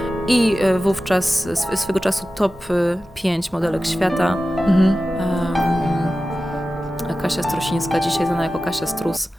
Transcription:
grand piano
Already playing: C#2 E3 G#3 A#3 E4 G#4 A#4 C#5
1.57 E5 G#5
1.63 A#5 E6
3.61 A1
3.86 E3
4.10 C4 D5
4.34 E4
4.58 C4 E5
4.83 E4
5.06 B3
5.32 C4
5.55 A#1 G5
5.81 D3
6.05 D4
6.30 A4
6.53 D4
6.76 A4
6.99 A#3
7.23 D4
7.44 C2 A5
7.68 E3
7.91 D4 G5
8.15 G4
8.38 D4
8.61 G4
8.85 A3
9.08 D4

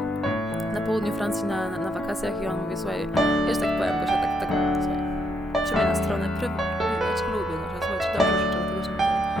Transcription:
grand piano
Already playing: G2 D3 G3 D4 E5
0.00 B3
0.23 A2 C#5
0.52 E3
0.77 A3
1.03 C#4
1.27 E4
1.51 C#4
1.75 E4
1.99 C#4
2.23 A3
2.47 E3
2.71 A3
2.95 E3
3.14 D2 F#3 A3 D4 D5
3.63 E5
3.87 F#5
4.09 G5
4.48 D2 F#3 A3 F#5
4.53 D4
5.55 D5
5.73 E2 G3 A3 C#4 E5
6.59 C#5
6.80 A4
7.01 B4
7.82 C#5
8.00 E5
8.17 D2 F#3 A3 D5
8.21 D4
8.99 G5
9.36 D2

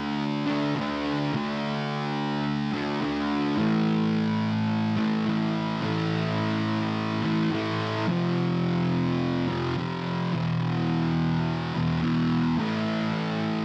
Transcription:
distorted electric guitar
Already playing: D3 A3 D4
0.47 A3 D4
0.52 D3
0.76 D3 A3
0.80 D4
1.34 D3 A3 D4
2.73 D3 A3 D4
3.01 D3 A3 D4
3.56 A2 E3 A3
4.96 A2 E3 A3
5.26 A2 E3 A3
5.81 A2 E3 A3
7.22 A2 E3 A3
7.51 A2 E3 A3
8.07 F2 C3 F3
9.48 F2 C3 F3
9.77 F2 C3 F3
10.33 E2 B2 E3
11.74 E2 B2 E3
12.01 E2 B2 E3
12.58 A2 E3 A3

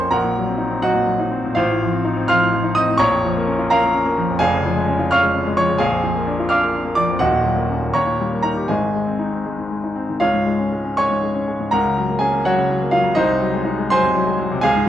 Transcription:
grand piano
Already playing: A#1 F3 A#3 C#4 F4 C5 C#5 F5 A#5 C6 C#6
0.00 F2
0.11 A#1 A#4 F#5 A#5
0.24 A#2
0.37 F#3
0.47 C4
0.58 D#4
0.71 C4
0.83 F#3 F#4 D#5 F#5
0.95 A#2
1.07 F#3
1.20 D#4
1.31 C4
1.44 A#2
1.55 A1 F4 C5 F5
1.70 A2
1.82 F3
1.92 C4
2.04 D#4
2.16 C4
2.28 F3 F5 C6 F6
2.41 A2
2.53 F3
2.64 D#4
2.75 C4 D#5 D#6
2.87 A2
2.97 A#1 C#5 A#5 C#6
3.11 F2
3.25 F3
3.36 A#3
3.47 C#4
3.58 F4
3.70 C#4 A#4 F5 A#5
3.82 A#3
3.93 C#4
4.05 A#3
4.18 F3
4.29 F2
4.39 F1 F2 G#4 F5 G#5
4.53 C#3
4.66 F3
4.76 G#3
4.88 C#4
4.99 F4
5.11 C#4 F5 C#6 F6
5.23 G#3
5.34 C#4
5.47 G#3
5.57 F3 C#5 C#6
5.69 C#3
5.79 A#1 G#4 F5 G#5
5.92 F2
6.04 F3
6.15 A#3
6.27 D4
6.40 F4
6.49 D4 F5 D6 F6
6.62 A#3
6.73 D4
6.85 A#3
6.95 F3 D5 D6
7.08 F2
7.19 D#1 D#2 F#4 D#5 F#5
7.32 A#2
7.44 F#3
7.55 A#3
7.69 C#4
7.81 A#3
7.94 D#2 C#5 A#5 C#6
8.07 A#2
8.20 G3
8.33 A#3
8.42 D#4 A#4 A#5
8.57 G4
8.68 G#1 G#2 G#4 D#5 G#5
8.82 D#3
8.94 G#3
9.07 C4
9.19 D#4
9.32 C4
9.46 G#3
9.59 D#3
9.71 G#3
9.84 D#4
9.95 C4
10.09 D#3
10.20 C#2 F4 C#5 F5
10.34 G#2
10.46 G#3
10.59 C#4
10.72 G#3
10.84 C#4
10.97 G#3 C#5 G#5 C#6
11.10 G#2
11.23 G#3
11.34 C#4
11.48 G#3
11.60 G#2
11.71 C#2 A#4 F#5 A#5
11.84 C#3
11.97 F#3
12.09 A#3
12.19 C#4 G#4 G#5
12.32 A#3
12.45 F#3 F#4 C#5 F#5
12.57 C#3
12.70 F#3
12.81 A#3
12.91 F#3 F4 F5
13.03 C#3
13.15 C2 D#4 C5 D#5
13.29 C3
13.41 F#3
13.54 G#3
13.65 D#4
13.79 G#3
13.91 F#3 C5 G#5 C6
14.03 C3
14.15 F#3
14.27 G#3
14.39 F#3
14.52 C3
14.62 C#2 G#4 F5 G#5
14.75 G#2

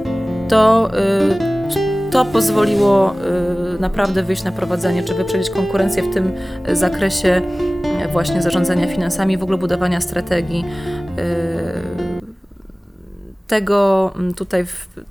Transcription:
nylon-string guitar
0.05 A2 F3 A3 C4
0.27 F3
0.52 A3
0.75 C4
0.97 A3
1.20 D4
1.30 F4
1.40 B2 E4
1.64 D3
1.76 G4
1.87 G3
2.12 F4
2.32 A2 E4
2.55 B2 C4
2.77 C3 E3 G3 C4
3.00 E3
3.23 G3
3.71 G3
3.94 A3
4.05 C4
4.16 A2
4.40 A3
4.62 E4
4.84 G4
5.09 A4
5.29 A4
5.55 A2 G4
5.78 A3 F4
6.01 F4
6.25 C4
6.48 C4
6.69 D4
6.81 E4
6.92 D2 D4
7.17 D3
7.25 F4
7.59 F4
7.84 D4
8.08 D3
8.28 C3 E4
8.53 E3 C4
8.76 D4
9.00 C4
9.48 C4
9.69 D2 F4
9.93 F4
10.16 A3
10.39 D3
10.63 F4
10.86 F4
11.08 F2 C4
11.31 F4
11.54 A3
11.76 F3
11.98 F4

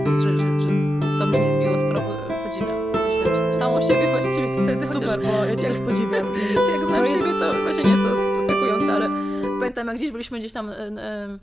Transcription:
steel-string acoustic guitar
Already playing: G3
0.05 D3 A4
0.39 G4
0.68 G3
1.01 A4
1.32 A2 C5
1.64 G4
1.96 A2 C5
2.29 E4
2.60 A3
2.94 A4
3.25 E3 C5
3.59 E4
3.90 C3 C5
4.24 G4
4.57 G3
5.23 C3
5.57 C5
5.89 G3 B4
6.23 B4
6.56 B4
6.89 D4 G4
7.21 A4
7.52 G4
7.84 G3 B4
8.18 G4
8.49 D5
8.80 D4 G4
9.43 B4

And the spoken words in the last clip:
że, że, że to mnie nie zbiło z tropu, e, podziwiam. Podziwiam samą siebie właściwie wtedy, Super, bo ja cię jak- też podziwiam i jak znam to jest- siebie, to właśnie nie jest to zaskakujące, ale pamiętam, jak gdzieś byliśmy gdzieś tam